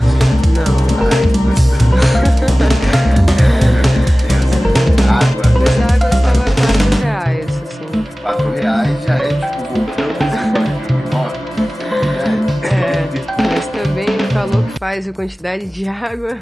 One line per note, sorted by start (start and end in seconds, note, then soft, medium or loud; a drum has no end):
0.00 0.26 C2 loud
0.00 6.99 D#3 medium
0.00 6.99 C4 medium
0.00 6.99 D4 medium
0.00 3.13 A#4 medium
0.21 0.30 C3 medium
0.21 snare loud
0.21 ride medium
0.32 0.40 C2 medium
0.32 high conga medium
0.44 kick medium
0.44 ride medium
0.55 ride soft
0.66 0.94 C2 medium
0.66 0.72 G3 medium
0.66 ride medium
0.66 low conga medium
0.78 ride soft
0.88 ride medium
0.88 high conga medium
0.88 low conga medium
1.01 1.08 G1 medium
1.01 1.08 A#4 medium
1.11 1.21 C3 medium
1.11 1.20 A#4 medium
1.11 snare loud
1.11 ride medium
1.23 1.51 C2 medium
1.23 kick medium
1.23 high conga medium
1.34 1.45 G3 medium
1.34 ride medium
1.47 1.54 G3 medium
1.57 1.66 C3 loud
1.57 kick loud
1.57 open hi-hat medium
1.79 2.07 C2 loud
1.79 1.89 A#2 loud
1.79 ride medium
1.79 low conga medium
1.92 2.07 C5 medium
2.02 2.11 C3 medium
2.02 snare loud
2.02 ride medium
2.14 2.21 C2 medium
2.14 2.29 F5 medium
2.14 high conga medium
2.25 kick medium
2.25 ride medium
2.37 ride soft
2.48 2.75 C2 loud
2.48 2.53 G3 medium
2.48 ride medium
2.48 low conga medium
2.60 snare soft
2.70 snare loud
2.70 ride medium
2.70 high conga medium
2.70 low conga medium
2.82 2.89 G1 medium
2.82 snare medium
2.93 3.02 C3 medium
2.93 3.28 F5 medium
2.93 snare loud
2.93 ride medium
3.05 3.32 C2 medium
3.05 high conga medium
3.16 3.27 G3 medium
3.16 6.99 C5 medium
3.16 kick medium
3.16 ride medium
3.28 3.36 G3 medium
3.28 snare loud
3.28 ride medium
3.38 3.48 C3 loud
3.38 kick loud
3.38 ride medium
3.61 3.89 C2 loud
3.61 3.70 A#2 loud
3.61 ride medium
3.61 low conga medium
3.84 3.93 C3 medium
3.84 snare loud
3.84 ride medium
3.96 4.03 C2 medium
3.96 high conga medium
4.07 kick medium
4.07 ride medium
4.19 ride soft
4.29 4.57 C2 loud
4.29 4.35 G3 medium
4.29 ride medium
4.29 low conga medium
4.42 ride soft
4.52 ride medium
4.52 high conga medium
4.52 low conga medium
4.65 4.71 G1 medium
4.65 4.72 A#4 medium
4.75 4.84 C3 medium
4.75 4.83 A#4 medium
4.75 snare loud
4.75 ride medium
4.87 5.14 C2 medium
4.87 kick loud
4.87 high conga medium
4.98 5.09 G3 medium
4.98 snare loud
4.98 ride medium
5.10 5.18 G3 medium
5.21 5.30 C3 loud
5.21 snare loud
5.21 ride medium
5.43 5.71 C2 loud
5.43 5.53 A#2 loud
5.43 ride medium
5.43 low conga medium
5.56 5.70 C5 medium
5.66 5.76 C3 medium
5.66 snare loud
5.66 ride medium
5.77 5.85 C2 medium
5.77 high conga medium
5.89 kick medium
5.89 ride medium
6.01 6.08 F5 medium
6.01 ride soft
6.11 6.39 C2 loud
6.11 6.17 G3 medium
6.11 6.19 F5 medium
6.11 ride medium
6.11 low conga medium
6.24 snare soft
6.34 ride medium
6.34 high conga medium
6.34 low conga medium
6.47 6.53 G1 medium
6.47 snare medium
6.57 6.66 C3 medium
6.57 snare medium
6.57 ride medium
6.63 snare medium
6.63 ride medium
6.68 6.96 G1 medium
6.68 snare medium
6.68 ride medium
6.68 high conga medium
6.74 snare medium
6.74 ride medium
6.80 6.91 G3 medium
6.80 snare loud
6.80 ride medium
6.92 7.00 G3 medium
6.92 snare loud
6.92 ride medium
7.03 7.12 D3 medium
7.03 14.04 F3 medium
7.03 14.77 D4 medium
7.03 14.04 E4 medium
7.03 14.77 C5 medium
7.03 ride medium
7.25 7.34 C3 medium
7.25 ride medium
7.48 7.57 D3 medium
7.48 ride medium
7.71 ride medium
7.83 ride soft
7.93 7.99 A3 medium
7.93 ride medium
8.06 ride soft
8.17 ride medium
8.29 8.35 C5 medium
8.39 8.48 D3 medium
8.39 8.47 C5 medium
8.39 ride medium
8.62 8.73 A3 medium
8.62 ride medium
8.74 8.82 A3 medium
8.85 8.93 D3 medium
8.85 open hi-hat medium
9.07 9.16 C3 medium
9.07 ride medium
9.19 9.34 D5 medium
9.30 9.39 D3 medium
9.30 ride medium
9.42 9.57 G5 medium
9.53 ride medium
9.65 ride soft
9.75 9.81 A3 medium
9.75 ride medium
9.88 snare soft
9.98 snare medium
9.98 ride medium
10.10 snare soft
10.20 10.29 D3 medium
10.20 10.56 G5 medium
10.20 snare medium
10.20 ride medium
10.44 10.54 A3 medium
10.44 ride medium
10.55 10.64 A3 medium
10.55 snare loud
10.55 ride medium
10.66 10.75 D3 medium
10.66 ride medium
10.89 10.98 C3 medium
10.89 ride medium
11.12 11.21 D3 medium
11.12 ride medium
11.34 ride medium
11.47 ride soft
11.57 11.63 A3 medium
11.57 ride medium
11.70 ride soft
11.80 ride medium
11.92 11.99 C5 medium
12.02 12.11 D3 medium
12.02 12.10 C5 medium
12.02 ride medium
12.26 12.36 A3 medium
12.26 ride medium
12.38 12.45 A3 medium
12.48 12.57 D3 medium
12.48 open hi-hat medium
12.71 12.80 C3 medium
12.71 ride medium
12.82 12.97 D5 medium
12.94 13.02 D3 medium
12.94 ride medium
13.16 ride medium
13.28 13.35 G5 medium
13.28 ride soft
13.39 13.44 A3 medium
13.39 13.47 G5 medium
13.39 snare medium
13.39 ride medium
13.45 snare medium
13.45 ride medium
13.51 snare medium
13.51 ride medium
13.56 snare medium
13.56 ride medium
13.62 ride medium
13.74 snare soft
13.85 13.93 D3 medium
13.85 ride medium
14.07 14.18 G3 medium
14.07 14.77 A#3 medium
14.07 14.77 D#4 medium
14.07 snare loud
14.07 ride medium
14.19 14.27 G3 medium
14.19 snare loud
14.19 ride medium
14.30 14.39 C3 medium
14.30 ride medium
14.52 14.62 A#2 loud
14.52 ride medium
14.52 muted conga soft
14.52 low conga medium